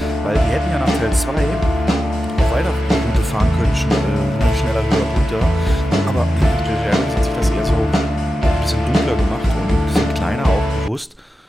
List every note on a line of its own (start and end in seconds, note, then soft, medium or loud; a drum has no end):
0.00 0.21 D2 medium
0.00 0.33 D3 medium
0.00 0.35 D3 medium
0.00 0.35 F3 medium
0.00 0.36 A3 medium
0.00 0.37 A3 loud
0.00 0.34 D4 medium
0.00 0.25 F4 medium
0.00 0.34 F4 medium
0.00 0.37 A4 medium
0.00 0.25 D5 medium
0.00 0.26 E5 medium
0.09 open hi-hat medium
0.34 1.18 D2 loud
0.34 0.61 D3 medium
0.34 0.61 F3 loud
0.34 0.62 A3 medium
0.34 2.37 D4 medium
0.34 0.76 F4 loud
0.34 0.76 D5 loud
0.34 0.77 E5 loud
0.34 kick loud
0.34 open hi-hat medium
0.38 0.62 E4 loud
0.38 2.38 F4 medium
0.38 0.60 A4 loud
0.61 0.85 A3 medium
0.61 0.86 E4 soft
0.61 0.86 A4 medium
0.61 open hi-hat medium
0.85 1.11 D3 medium
0.85 1.11 F3 loud
0.85 1.11 A3 loud
0.85 1.12 E4 loud
0.85 1.27 F4 medium
0.85 1.10 A4 loud
0.85 1.27 D5 medium
0.85 1.27 G5 loud
0.85 snare loud
0.85 open hi-hat medium
1.11 1.36 A3 soft
1.11 1.37 E4 soft
1.11 1.36 A4 medium
1.11 kick medium
1.11 open hi-hat soft
1.37 1.57 A1 medium
1.37 1.62 F3 medium
1.37 1.62 A3 medium
1.37 1.63 E4 medium
1.37 1.78 F4 medium
1.37 1.63 A4 medium
1.37 1.79 D5 medium
1.37 1.79 E5 loud
1.37 kick medium
1.37 open hi-hat medium
1.62 2.25 D2 medium
1.62 1.89 E4 medium
1.62 1.88 A4 medium
1.62 kick medium
1.62 open hi-hat medium
1.67 1.88 A3 soft
1.87 2.39 D3 medium
1.87 2.39 F3 medium
1.87 2.40 A3 medium
1.87 2.29 F4 medium
1.87 2.41 A4 medium
1.87 2.30 D5 medium
1.87 2.30 G5 medium
1.87 snare loud
1.87 open hi-hat medium
2.12 open hi-hat medium
2.38 3.21 C#2 loud
2.38 2.64 C#3 medium
2.38 2.65 E3 medium
2.38 2.65 A3 medium
2.38 2.65 C#4 loud
2.38 4.43 E4 medium
2.38 2.79 A4 loud
2.38 2.64 A4 loud
2.38 2.79 C#5 medium
2.38 2.80 E5 loud
2.38 kick loud
2.38 open hi-hat medium
2.64 2.90 A3 soft
2.64 2.90 C#4 medium
2.64 2.90 A4 medium
2.64 open hi-hat soft
2.89 3.15 C#3 medium
2.89 3.15 E3 medium
2.89 3.15 A3 loud
2.89 3.15 C#4 loud
2.89 3.30 A4 medium
2.89 3.15 A4 loud
2.89 3.31 C#5 medium
2.89 3.31 E5 medium
2.89 snare loud
2.89 open hi-hat medium
3.15 3.39 A3 soft
3.15 3.40 C#4 soft
3.15 3.40 A4 medium
3.15 kick medium
3.15 open hi-hat medium
3.40 3.60 E2 medium
3.40 3.65 E3 medium
3.40 3.65 A3 medium
3.40 3.64 C#4 medium
3.40 3.81 A4 medium
3.40 3.63 A4 medium
3.40 3.81 C#5 medium
3.40 3.81 E5 medium
3.40 kick medium
3.40 open hi-hat medium
3.64 4.27 C#2 medium
3.64 3.91 A3 soft
3.64 3.90 C#4 medium
3.64 3.89 A4 medium
3.64 kick medium
3.64 open hi-hat medium
3.90 4.40 C#3 medium
3.90 4.41 E3 medium
3.90 4.41 A3 medium
3.90 4.41 C#4 loud
3.90 4.32 A4 medium
3.90 4.43 A4 medium
3.90 4.32 C#5 medium
3.90 4.33 E5 medium
3.90 snare loud
3.90 open hi-hat medium
4.16 open hi-hat medium
4.40 5.23 C#2 medium
4.40 4.66 C#3 medium
4.40 4.66 E3 medium
4.40 4.66 A3 medium
4.40 4.66 C#4 loud
4.40 6.44 E4 loud
4.40 4.82 A4 loud
4.40 4.65 A4 medium
4.40 4.83 C#5 loud
4.40 4.83 E5 loud
4.40 kick medium
4.40 open hi-hat medium
4.66 4.91 A3 soft
4.66 4.91 C#4 medium
4.66 4.91 A4 medium
4.66 open hi-hat medium
4.89 5.16 C#3 loud
4.89 5.16 E3 medium
4.89 5.15 A3 medium
4.89 5.15 C#4 loud
4.89 5.31 A4 medium
4.89 5.13 A4 loud
4.89 5.32 C#5 medium
4.89 5.32 E5 loud
4.89 snare loud
4.89 open hi-hat medium
5.14 5.38 A3 soft
5.14 5.39 C#4 medium
5.14 5.40 A4 soft
5.14 kick medium
5.14 open hi-hat medium
5.39 5.62 E2 medium
5.39 5.65 E3 medium
5.39 5.66 A3 medium
5.39 5.66 C#4 medium
5.39 5.82 A4 medium
5.39 5.65 A4 medium
5.39 5.83 C#5 medium
5.39 5.83 E5 medium
5.39 kick medium
5.39 open hi-hat medium
5.66 5.87 C#2 medium
5.66 5.91 A3 soft
5.66 5.91 C#4 medium
5.66 5.92 A4 soft
5.66 kick medium
5.66 open hi-hat soft
5.90 6.14 G2 medium
5.90 6.41 C#3 medium
5.90 6.42 E3 loud
5.90 6.42 A3 medium
5.90 6.43 C#4 medium
5.90 6.32 A4 medium
5.90 6.43 A4 loud
5.90 6.33 C#5 medium
5.90 6.33 E5 loud
5.90 snare medium
5.90 open hi-hat medium
6.16 6.39 E2 medium
6.16 open hi-hat medium
6.41 7.25 D2 medium
6.41 6.67 D3 medium
6.41 6.67 F3 medium
6.41 6.67 A3 medium
6.41 8.42 D4 medium
6.41 6.67 E4 loud
6.41 6.83 F4 medium
6.41 8.43 F4 medium
6.41 6.66 A4 loud
6.41 6.84 D5 medium
6.41 6.84 E5 loud
6.41 kick loud
6.41 open hi-hat medium
6.67 6.92 A3 soft
6.67 6.93 E4 medium
6.67 6.93 A4 medium
6.67 open hi-hat soft
6.91 7.17 D3 medium
6.91 7.18 F3 loud
6.91 7.17 A3 medium
6.91 7.17 E4 medium
6.91 7.33 F4 medium
6.91 7.15 A4 loud
6.91 7.33 D5 medium
6.91 7.34 E5 medium
6.91 snare loud
6.91 open hi-hat medium
7.16 7.42 A3 soft
7.16 7.43 E4 medium
7.16 7.42 A4 medium
7.16 kick medium
7.16 open hi-hat medium
7.42 7.63 A1 medium
7.42 7.68 F3 medium
7.42 7.68 A3 medium
7.42 7.69 E4 medium
7.42 7.84 F4 medium
7.42 7.68 A4 medium
7.42 7.84 D5 medium
7.42 7.84 E5 medium
7.42 kick medium
7.42 open hi-hat medium
7.67 8.30 D2 medium
7.67 7.94 E4 soft
7.67 7.94 A4 medium
7.67 kick medium
7.67 open hi-hat soft
7.71 7.94 A3 soft
7.91 8.42 D3 medium
7.91 8.34 F4 medium
7.91 8.34 D5 medium
7.91 8.34 E5 loud
7.91 snare loud
7.91 open hi-hat medium
7.95 8.44 F3 medium
7.95 8.44 A3 medium
7.95 8.46 A4 loud
8.17 open hi-hat medium
8.42 9.26 D2 medium
8.42 8.69 D3 medium
8.42 8.70 F3 loud
8.42 8.70 A3 medium
8.42 10.44 D4 medium
8.42 8.70 E4 medium
8.42 8.84 F4 loud
8.42 10.44 F4 loud
8.42 8.84 D5 medium
8.42 8.85 E5 loud
8.42 kick loud
8.42 open hi-hat medium
8.46 8.68 A4 loud
8.68 8.94 A3 soft
8.68 8.94 E4 medium
8.68 8.95 A4 medium
8.68 open hi-hat medium
8.94 9.19 D3 medium
8.94 9.20 F3 medium
8.94 9.20 A3 loud
8.94 9.19 E4 medium
8.94 9.36 F4 medium
8.94 9.18 A4 loud
8.94 9.36 D5 medium
8.94 9.36 E5 loud
8.94 snare loud
8.94 open hi-hat medium
9.19 9.42 A3 soft
9.19 9.44 E4 medium
9.19 9.45 A4 medium
9.19 9.44 F5 medium
9.19 kick medium
9.19 open hi-hat medium
9.43 9.65 A1 medium
9.43 9.69 F3 medium
9.43 9.70 A3 medium
9.43 9.68 E4 medium
9.43 9.86 F4 medium
9.43 9.67 A4 medium
9.43 9.87 D5 medium
9.43 9.87 E5 loud
9.43 9.69 G5 medium
9.43 kick medium
9.43 open hi-hat medium
9.68 10.32 D2 medium
9.68 9.93 A3 soft
9.68 9.95 E4 medium
9.68 9.94 A4 medium
9.68 9.94 A5 medium
9.68 kick medium
9.68 open hi-hat medium
9.93 10.44 D3 medium
9.93 10.44 F3 medium
9.93 10.44 A3 medium
9.93 10.37 F4 medium
9.93 10.46 A4 medium
9.93 10.37 D5 medium
9.93 10.43 A5 medium
9.93 snare loud
9.93 open hi-hat medium
9.97 10.38 E5 medium
10.20 open hi-hat medium
10.44 10.88 C#2 medium
10.44 10.70 C#3 medium
10.44 10.71 E3 medium
10.44 10.70 A3 medium
10.44 10.70 C#4 loud
10.44 10.88 E4 medium
10.44 10.87 A4 loud
10.44 10.69 A4 loud
10.44 10.87 C#5 loud
10.44 10.88 E5 loud
10.44 kick loud
10.44 open hi-hat medium
10.70 10.88 A3 soft
10.70 10.88 C#4 soft
10.70 10.88 A4 medium
10.70 open hi-hat medium